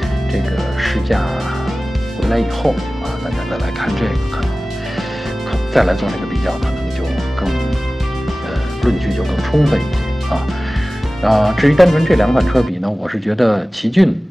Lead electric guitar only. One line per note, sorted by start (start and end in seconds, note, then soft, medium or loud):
0.04 0.45 E5 loud
0.45 0.83 D5 medium
0.87 0.94 C5 loud
1.15 1.39 C5 loud
1.42 1.69 G4 medium
1.69 2.24 C5 loud
2.25 2.65 A#4 loud
2.65 3.29 A4 medium
3.35 3.90 F4 medium
3.90 4.46 G4 medium
4.45 4.86 E5 loud
4.86 5.00 D5 medium
5.00 5.26 C5 medium
5.28 5.98 C5 loud
6.02 6.08 A4 medium
6.10 6.66 G4 medium
6.65 7.02 E5 medium
7.07 7.48 D5 medium
7.48 7.75 C5 medium
7.76 8.03 C5 loud
8.03 8.27 G4 medium
8.30 8.80 G4 medium
8.86 9.23 E5 loud
9.26 9.64 D5 loud
9.68 9.94 C5 medium
9.95 10.23 C5 loud
10.23 10.50 G4 medium
10.51 11.01 A4 loud
11.06 11.43 A#4 medium
11.47 11.87 G4 medium
11.88 12.69 F4 medium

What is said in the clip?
这个试驾回来以后啊，大家再来看这个，可能可再来做这个比较，可能就更呃论据就更充分一些啊。啊，至于单纯这两款车比呢，我是觉得奇骏